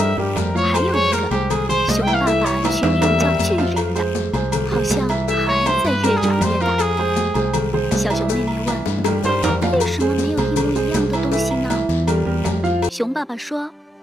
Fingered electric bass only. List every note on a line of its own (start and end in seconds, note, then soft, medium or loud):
0.00 0.15 G2 loud
0.17 0.35 G2 medium
0.36 1.25 F2 medium
1.31 1.84 C2 medium
1.88 2.77 C2 loud
2.83 3.36 E2 loud
3.39 4.28 F2 medium
4.33 4.86 C2 loud
4.90 5.79 C2 loud
5.84 6.20 G2 loud
6.22 6.40 G2 medium
6.41 7.29 F2 loud
7.35 7.88 C2 loud
7.92 8.81 C2 loud
8.86 9.21 G2 loud
9.24 9.42 G2 medium
9.43 10.31 F2 loud
10.38 10.90 C2 loud
10.94 11.83 C2 loud
11.89 12.24 E2 loud
12.26 12.44 E2 medium
12.46 12.89 F2 loud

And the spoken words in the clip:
还有一个，熊爸爸取名叫巨人的，好像还在越长越大。”小熊妹妹问：“为什么没有一模一样的东西呢？”熊爸爸说